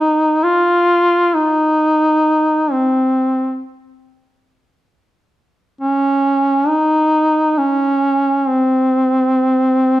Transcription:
Already playing: D#4
0.44 F4
1.35 D#4
2.72 C4
5.81 C#4
6.67 D#4
7.58 C#4
8.48 C4

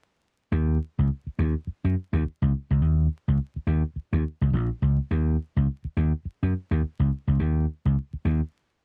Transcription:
0.52 D#2
0.99 C#2
1.27 muted slap bass stroke
1.39 D#2
1.67 muted slap bass stroke
1.84 F#2
2.13 D#2
2.25 muted slap bass stroke
2.42 C#2
2.70 C#2
2.82 D#2
3.28 C#2
3.56 muted slap bass stroke
3.67 D#2
3.96 muted slap bass stroke
4.13 D#2
4.41 C#2
4.53 A#1
4.82 C#2
5.11 D#2
5.57 C#2
5.85 muted slap bass stroke
5.97 D#2
6.25 muted slap bass stroke
6.43 F#2
6.71 D#2
6.83 muted slap bass stroke
6.99 C#2
7.28 C#2
7.40 D#2
7.85 C#2
8.13 muted slap bass stroke
8.25 D#2

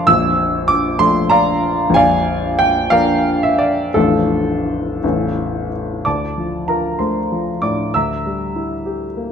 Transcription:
Already playing: F1 F2 D6
0.07 A#0 A#1 E6
0.68 D6
0.99 F3 A3 D4 C6
1.30 D5 F5 A#5
1.90 A#0 A#1
1.94 D5 F5 G#5
2.59 G5
2.90 F3 A#3 D4 A#4 D5 F5
3.43 E5
3.58 D5
3.94 A0 A1 F3 A3 D4 F4 A4
5.03 A0 A1 E3 A3 C#4
6.05 D2 D5 A5 D6
6.38 F3
6.68 F4 A#4 A#5
6.99 A3 C5 C6
7.32 F3
7.62 A2 D5 D6
7.94 D2 E5 A#5 E6
8.26 G3
8.56 E4
8.86 G4
9.17 A#3

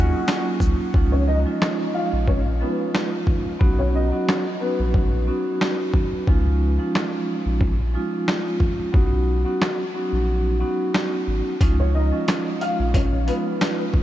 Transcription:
Already playing: D#2 F#3 A#3 C#4 D#4 F4 F#4
0.28 snare, closed hi-hat
0.60 C#2, kick, shaker
0.94 C#2 F3 G#3 C#4 D#4 F4, kick
1.12 C#4 C#5
1.27 D#4 D#5
1.45 F3 G#3 C#4 D#4 F4
1.62 snare
1.94 F4 F5
2.13 A#1
2.27 C#4 C#5, kick
2.60 F3 G#3 B3 C#4 D#4 F4 B4
2.95 snare
3.27 G#1, kick
3.59 B1 F#3 B3 C#4 D#4 F#4, kick
3.79 C#4 C#5
3.95 D#4 D#5
4.11 F#3 B3 C#4 D#4 F#4
4.29 snare
4.60 F#3 B3 C#4 D#4 F#4 B4
4.80 A#1
4.94 kick
5.27 F#3 B3 C#4 D#4 F#4
5.61 snare
5.94 G#1, kick
6.27 C#2 F3 G#3 C#4 D#4 F4, kick
6.78 F3 G#3 C#4 D#4 F4
6.95 snare
7.46 A#1
7.61 kick
7.94 F3 G#3 C#4 D#4 F4
8.28 snare
8.60 G#1, kick
8.92 B1 F#3 B3 C#4 D#4 F#4, kick
9.45 F#3 B3 C#4 D#4 F#4
9.62 snare
9.94 F#3 B3 C#4 D#4 F#4
10.13 A#1
10.60 F#3 B3 C#4 D#4 F#4
10.95 snare
11.28 G#1
11.61 C#2 F3 G#3 C#4 D#4 F4, kick, closed hi-hat
11.80 C#4 C#5
11.94 D#4 D#5
12.12 F3 G#3 C#4 D#4 F4
12.28 snare, closed hi-hat
12.61 F4 F5, closed hi-hat
12.79 A#1
12.94 C#4 C#5, kick, closed hi-hat
13.27 F3 G#3 B3 C#4 D#4 F4 B4, closed hi-hat
13.61 snare, closed hi-hat
13.94 G#1, kick

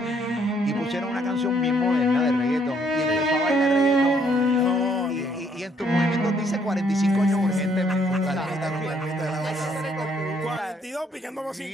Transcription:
Already playing: A#3
0.37 G#3
0.76 A#3
1.15 B3
2.73 D#4
3.49 C#4
4.23 B3
5.80 E3 A#3
6.20 G#3
6.63 G3
7.48 F#3
8.45 D#3

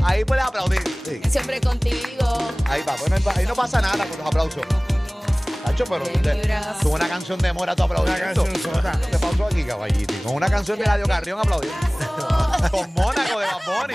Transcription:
0.09 kick, closed hi-hat
0.28 kick, closed hi-hat
0.47 closed hi-hat
0.67 kick, closed hi-hat
0.71 closed hi-hat
0.76 closed hi-hat
0.81 closed hi-hat
0.86 snare
1.05 closed hi-hat
1.24 kick, closed hi-hat
1.43 closed hi-hat
1.63 kick, closed hi-hat
1.82 kick, closed hi-hat
1.92 snare
2.01 closed hi-hat
2.20 kick, closed hi-hat
2.25 closed hi-hat
2.30 closed hi-hat
2.35 closed hi-hat
2.40 snare, closed hi-hat
2.49 cross-stick
2.59 kick, closed hi-hat
2.78 closed hi-hat
2.88 closed hi-hat
2.97 open hi-hat
3.07 kick
3.17 kick, closed hi-hat, crash
3.36 kick, closed hi-hat
3.55 closed hi-hat
3.74 kick, closed hi-hat
3.79 closed hi-hat
3.84 closed hi-hat
3.89 closed hi-hat
3.93 snare, closed hi-hat
4.13 closed hi-hat
4.32 kick, closed hi-hat
4.51 closed hi-hat
4.70 kick, closed hi-hat
4.90 kick, closed hi-hat
5.09 closed hi-hat
5.28 kick, closed hi-hat
5.33 closed hi-hat
5.38 closed hi-hat
5.43 closed hi-hat
5.47 snare
5.67 kick, closed hi-hat
5.86 closed hi-hat
6.05 closed hi-hat
6.15 kick
6.24 kick, closed hi-hat
6.43 kick, closed hi-hat
6.63 closed hi-hat
6.82 kick, closed hi-hat
6.87 closed hi-hat
6.92 closed hi-hat
6.96 closed hi-hat
7.01 snare
7.20 closed hi-hat
7.40 kick, closed hi-hat
7.59 closed hi-hat
7.78 kick, closed hi-hat
7.97 kick, closed hi-hat
8.07 snare
8.17 closed hi-hat
8.36 kick, closed hi-hat
8.41 closed hi-hat
8.45 closed hi-hat
8.50 closed hi-hat
8.55 snare, closed hi-hat
8.65 cross-stick
8.74 kick, closed hi-hat
8.93 kick, closed hi-hat
9.03 closed hi-hat
9.13 kick, open hi-hat
9.22 snare
9.32 kick, closed hi-hat
9.51 kick, closed hi-hat
9.70 closed hi-hat
9.90 kick, closed hi-hat
9.94 closed hi-hat
9.99 closed hi-hat
10.04 closed hi-hat
10.09 snare, closed hi-hat
10.28 closed hi-hat
10.47 kick, closed hi-hat
10.66 closed hi-hat
10.86 kick, closed hi-hat
11.05 kick, closed hi-hat
11.24 closed hi-hat
11.43 kick, closed hi-hat
11.48 closed hi-hat
11.53 closed hi-hat
11.58 closed hi-hat
11.63 snare
11.82 kick, closed hi-hat
12.01 closed hi-hat
12.20 closed hi-hat
12.30 kick
12.40 kick, closed hi-hat
12.59 kick, closed hi-hat
12.78 closed hi-hat
12.97 kick, closed hi-hat
13.02 closed hi-hat
13.07 closed hi-hat
13.12 closed hi-hat
13.17 snare, closed hi-hat

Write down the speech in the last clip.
Ahí puedes aplaudir. Siempre contigo. Ahí va, bueno, ahí no pasa nada con los aplausos. Chacho, pero brazo. tuvo una canción de mora tú aplaudiendo. Una canción sota. ¿Qué pasó aquí, caballito? Con una canción de Radio Carrión aplaudiendo. con Mónaco de Bad Bunny.